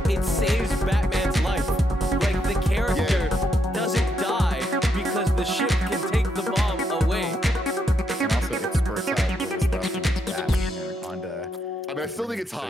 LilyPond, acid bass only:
\new Staff \with { instrumentName = "Acid bass" } { \clef bass \time 4/4 \tempo 4 = 138 fis16 fis16 e16 fis'16 ais16 fis'16 cis'16 g'16 fis16 fis16 fis16 cis'16 ais16 fis16 cis'16 g'16 | e16 fis16 fis16 cis'16 fis16 fis16 cis'16 g'16 g'16 fis16 fis16 ais16 fis16 fis16 fis16 g'16 | fis16 fis16 e16 fis'16 ais16 fis'16 cis'16 g'16 fis16 fis16 fis16 cis'16 ais16 fis16 cis'16 g'16 | e16 fis16 fis16 cis'16 fis16 fis16 cis'16 g'16 g'16 fis16 fis16 ais16 cis'16 e16 cis'16 g'16 |
fis16 fis16 e16 fis'16 ais16 fis'16 cis'16 g'16 fis16 fis16 fis16 cis'16 ais16 fis16 cis'16 g'16 | e16 fis16 fis16 cis'16 fis16 fis16 cis'16 g'16 g'16 fis16 fis16 fis16 fis16 fis16 g16 fis'16 | fis8 r2. r8 | }